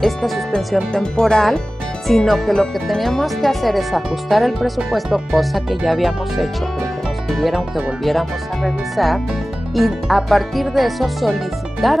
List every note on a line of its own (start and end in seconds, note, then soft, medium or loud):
0.04 0.42 D2 loud
0.04 0.29 D3 medium
0.04 0.17 D4 medium
0.04 2.01 F#4 loud
0.04 0.30 D5 loud
0.19 0.43 D4 medium
0.29 0.54 D3 medium
0.29 0.40 A3 medium
0.29 0.55 A3 medium
0.29 0.55 D4 medium
0.29 0.40 F#4 medium
0.29 0.55 F#4 loud
0.29 0.56 B4 medium
0.29 0.40 D5 medium
0.29 0.41 A5 loud
0.44 0.68 D4 medium
0.55 0.92 A1 medium
0.55 1.04 A2 medium
0.55 1.19 A3 medium
0.55 0.92 D5 loud
0.69 0.80 D4 medium
0.80 1.04 D3 medium
0.80 0.90 A3 medium
0.80 1.05 A3 loud
0.80 0.93 D4 medium
0.80 1.05 D4 medium
0.80 0.90 F#4 medium
0.80 1.05 F#4 medium
0.80 0.90 D5 medium
0.80 0.90 A5 medium
0.93 1.05 D4 medium
0.93 1.06 D5 medium
1.05 1.42 D2 medium
1.05 1.29 D3 medium
1.05 1.29 D4 medium
1.05 1.17 B4 medium
1.19 2.18 A3 medium
1.19 1.30 B4 medium
1.30 1.54 D3 loud
1.30 1.40 A3 medium
1.30 1.54 A3 medium
1.30 1.43 D4 medium
1.30 1.54 D4 loud
1.30 1.40 F#4 loud
1.30 1.55 F#4 loud
1.30 1.44 C#5 loud
1.30 1.40 D5 medium
1.30 1.40 A5 loud
1.44 1.54 D4 medium
1.44 1.55 B4 medium
1.55 1.92 A1 medium
1.55 2.03 A2 medium
1.55 1.67 D4 medium
1.55 1.79 B4 medium
1.69 1.79 D4 medium
1.80 1.93 D3 medium
1.80 1.90 A3 medium
1.80 1.93 A3 loud
1.80 1.92 D4 medium
1.80 1.93 D4 loud
1.80 1.90 F#4 loud
1.80 1.93 F#4 medium
1.80 1.90 D5 loud
1.80 1.94 F#5 loud
1.80 1.90 A5 medium
1.93 2.04 D4 medium
1.93 2.06 D4 soft
1.93 2.05 F#4 medium
1.93 2.05 E5 loud
2.05 2.42 A1 medium
2.05 2.53 A2 medium
2.05 2.30 E4 medium
2.05 2.30 E4 loud
2.05 2.32 C#5 loud
2.18 2.58 A3 medium
2.29 2.54 E3 medium
2.29 2.40 A3 medium
2.29 2.54 A3 loud
2.29 2.54 C#4 loud
2.29 2.40 E4 loud
2.29 2.66 E4 medium
2.29 3.08 E4 medium
2.29 2.55 E4 loud
2.29 2.54 A4 medium
2.29 2.40 C#5 medium
2.29 2.40 A5 medium
2.44 2.67 C#4 medium
2.55 2.92 E1 medium
2.55 3.03 E2 medium
2.55 2.91 G4 medium
2.55 2.91 C#5 medium
2.68 3.03 C#4 medium
2.79 2.93 E3 medium
2.79 2.89 A3 medium
2.79 2.93 A3 medium
2.79 2.93 C#4 medium
2.79 2.90 E4 medium
2.79 3.05 E4 medium
2.79 2.92 E4 loud
2.79 2.90 C#5 medium
2.79 2.90 A5 loud
2.93 3.05 C#4 medium
2.93 3.04 E4 medium
2.93 3.05 G4 medium
2.93 3.05 C#5 medium
3.05 3.41 D2 loud
3.05 3.29 D3 medium
3.05 3.41 A3 medium
3.05 3.28 F#4 medium
3.05 3.28 D5 medium
3.18 3.29 D4 medium
3.30 3.43 D3 medium
3.30 3.39 A3 medium
3.30 3.43 A3 medium
3.30 3.54 D4 medium
3.30 3.42 D4 medium
3.30 3.44 D4 medium
3.30 3.40 F#4 medium
3.30 3.43 F#4 loud
3.30 3.44 B4 medium
3.30 3.40 D5 loud
3.30 3.40 A5 loud
3.44 3.54 D4 medium
3.44 3.56 D4 soft
3.44 3.55 F#4 medium
3.44 3.55 C#5 medium
3.54 3.91 A1 medium
3.54 4.03 A2 medium
3.54 3.67 D4 medium
3.54 3.79 F#4 loud
3.54 3.93 D5 medium
3.68 3.79 D4 medium
3.79 3.93 D3 medium
3.79 3.89 A3 medium
3.79 3.93 A3 medium
3.79 3.92 D4 medium
3.79 3.93 D4 loud
3.79 3.89 F#4 medium
3.79 4.03 F#4 medium
3.79 3.92 F#4 medium
3.79 3.90 D5 loud
3.79 3.90 A5 medium
3.93 4.05 D4 medium
3.93 4.05 D4 soft
3.93 4.05 F#4 medium
4.04 4.41 D2 medium
4.04 4.29 D3 medium
4.04 6.00 F#4 medium
4.04 4.30 D5 loud
4.18 4.43 D4 medium
4.30 4.54 D3 medium
4.30 4.39 A3 medium
4.30 4.54 A3 medium
4.30 4.54 D4 medium
4.30 4.39 F#4 medium
4.30 4.55 F#4 medium
4.30 4.56 B4 medium
4.30 4.40 D5 medium
4.30 4.40 A5 medium
4.44 4.69 D4 medium
4.55 4.91 A1 medium
4.55 5.03 A2 medium
4.55 4.81 A4 medium
4.69 5.18 D4 medium
4.79 4.92 D3 medium
4.79 4.89 A3 loud
4.79 4.93 A3 medium
4.79 4.93 D4 loud
4.79 4.89 F#4 medium
4.79 4.92 F#4 medium
4.79 4.93 B4 loud
4.79 4.89 D5 medium
4.79 4.90 A5 loud
4.93 5.05 D4 medium
4.93 5.04 F#4 medium
4.93 5.05 A4 medium
5.04 5.23 D2 medium
5.04 5.28 D3 medium
5.04 5.18 F#4 loud
5.18 5.29 D4 medium
5.29 5.51 C#2 medium
5.29 5.42 D3 medium
5.29 5.39 A3 medium
5.29 5.42 A3 medium
5.29 5.41 D4 medium
5.29 5.43 D4 loud
5.29 5.39 F#4 medium
5.29 5.42 F#4 loud
5.29 5.39 D5 medium
5.29 5.39 A5 loud
5.43 5.77 D4 medium
5.43 5.55 D4 soft
5.43 5.54 F#4 medium
5.54 5.76 B1 medium
5.54 5.78 B2 medium
5.54 5.67 D5 loud
5.67 5.79 B4 loud
5.79 6.00 A1 medium
5.79 6.03 A2 medium
5.79 5.89 A3 medium
5.79 6.04 D4 medium
5.79 5.89 F#4 medium
5.79 5.89 D5 loud
5.79 5.89 A5 loud
5.92 6.04 A4 medium
6.04 6.41 G1 medium
6.04 6.52 G2 medium
6.04 6.53 G4 loud
6.04 6.18 G4 loud
6.17 6.29 F#4 medium
6.29 6.52 D3 medium
6.29 6.53 G3 medium
6.29 6.39 B3 medium
6.29 6.53 B3 loud
6.29 6.39 G4 medium
6.29 6.53 G4 medium
6.29 6.54 G4 loud
6.29 6.39 D5 medium
6.29 6.39 G5 loud
6.42 6.66 G3 medium
6.53 6.91 D2 medium
6.53 6.77 D3 medium
6.53 6.90 D4 medium
6.53 7.05 F#4 loud
6.67 7.02 G3 medium
6.78 7.02 D3 medium
6.78 7.03 G3 medium
6.78 6.88 B3 medium
6.78 7.04 B3 medium
6.78 7.03 B3 loud
6.78 6.89 G4 medium
6.78 7.03 G4 medium
6.78 6.89 D5 medium
6.78 6.89 G5 medium
6.92 7.04 D4 medium
7.03 7.40 A1 medium
7.03 7.51 A2 medium
7.03 7.29 E4 medium
7.03 7.18 A4 loud
7.18 7.41 F#4 loud
7.28 7.41 E3 loud
7.28 7.38 A3 medium
7.28 7.95 A3 medium
7.28 7.42 A3 medium
7.28 7.42 C#4 loud
7.28 7.38 E4 medium
7.28 7.41 E4 loud
7.28 7.88 B4 loud
7.28 7.38 C#5 medium
7.28 7.39 A5 medium
7.42 7.54 C#4 soft
7.42 7.53 E4 medium
7.42 7.54 E4 medium
7.54 7.90 E1 medium
7.54 7.78 B2 medium
7.54 7.67 A4 medium
7.68 7.79 F#4 medium
7.78 8.03 C#3 medium
7.78 7.88 A3 medium
7.78 7.88 E4 medium
7.78 8.02 E4 medium
7.78 7.88 C#5 medium
7.78 7.88 A5 loud
7.92 8.04 G4 medium
8.03 8.40 D2 loud
8.03 8.28 D3 medium
8.03 8.16 D4 medium
8.03 8.26 A4 loud
8.17 8.27 D4 medium
8.27 8.41 D3 loud
8.27 8.38 A3 medium
8.27 8.42 A3 loud
8.27 8.52 D4 medium
8.27 8.42 D4 medium
8.27 8.38 F#4 medium
8.27 8.41 F#4 medium
8.27 8.54 A4 medium
8.27 8.38 D5 medium
8.27 8.38 A5 loud
8.42 8.66 A3 medium
8.42 8.54 D4 soft
8.42 8.53 F#4 medium
8.52 8.74 C#2 medium
8.52 8.78 C#3 medium
8.52 8.76 D4 medium
8.52 9.02 F#4 loud
8.66 9.56 A3 medium
8.78 8.99 B1 medium
8.78 9.02 B2 medium
8.78 8.88 A3 medium
8.78 9.03 D4 medium
8.78 8.88 F#4 medium
8.78 8.88 D5 medium
8.78 8.88 A5 medium
8.92 9.04 B4 medium
9.03 9.40 A1 loud
9.03 9.51 A2 medium
9.03 10.23 E4 medium
9.03 9.29 A4 medium
9.27 9.41 E3 loud
9.27 9.37 A3 medium
9.27 9.41 A3 loud
9.27 9.41 C#4 loud
9.27 9.37 E4 medium
9.27 9.40 E4 medium
9.27 9.38 C#5 medium
9.27 9.41 C#5 loud
9.27 9.38 A5 loud
9.41 9.53 C#4 soft
9.41 9.52 E4 medium
9.41 9.76 E4 medium
9.52 9.89 E1 medium
9.52 10.00 E2 medium
9.52 9.65 B4 medium
9.66 10.00 C#4 medium
9.77 9.90 E3 medium
9.77 9.87 A3 loud
9.77 9.91 A3 medium
9.77 9.91 C#4 medium
9.77 9.87 E4 medium
9.77 9.90 E4 medium
9.77 9.92 A4 medium
9.77 9.88 C#5 loud
9.77 9.88 A5 medium
9.91 10.03 C#4 soft
9.91 10.02 E4 medium
9.91 10.03 B4 medium
10.03 10.39 A1 loud
10.03 10.50 A2 loud
10.03 10.15 C#5 loud
10.16 10.50 E4 medium
10.27 10.40 E3 loud
10.27 10.37 A3 medium
10.27 10.40 A3 loud
10.27 10.63 C#4 medium
10.27 10.40 C#4 loud
10.27 10.53 E4 medium
10.27 10.37 E4 medium
10.27 10.39 E4 loud
10.27 10.37 C#5 medium
10.27 10.38 A5 medium
10.40 10.65 A3 medium
10.40 10.52 C#4 soft
10.40 10.52 E4 medium
10.52 10.89 E1 medium
10.52 10.76 B2 medium
10.52 10.88 E4 medium
10.52 10.77 F#4 medium
10.66 11.00 A3 medium
10.77 11.01 C#3 medium
10.77 10.87 A3 medium
10.77 11.02 C#4 medium
10.77 11.00 E4 medium
10.77 10.87 E4 loud
10.77 10.87 C#5 medium
10.77 10.87 A5 medium
10.90 11.02 E4 medium
11.01 11.39 D2 loud
11.01 11.26 D3 medium
11.01 11.86 D4 medium
11.01 11.16 B4 loud
11.16 11.41 A4 medium
11.27 11.40 D3 medium
11.27 11.37 A3 medium
11.27 11.40 A3 medium
11.27 11.62 D4 medium
11.27 11.40 D4 loud
11.27 11.37 F#4 loud
11.27 11.39 F#4 loud
11.27 11.37 D5 medium
11.27 11.37 A5 medium
11.40 11.52 D4 soft
11.40 11.51 F#4 medium
11.40 11.52 F#5 medium
11.52 11.88 A1 medium
11.52 11.97 A2 medium
11.52 11.65 E5 loud
11.65 11.89 D5 medium
11.76 11.89 D3 medium
11.76 11.86 A3 medium
11.76 11.90 A3 loud
11.76 11.88 D4 medium
11.76 11.90 D4 medium
11.76 11.86 F#4 medium
11.76 11.89 F#4 medium
11.76 11.87 D5 loud
11.76 11.87 A5 loud
11.90 11.97 D4 medium
11.90 11.97 F#4 medium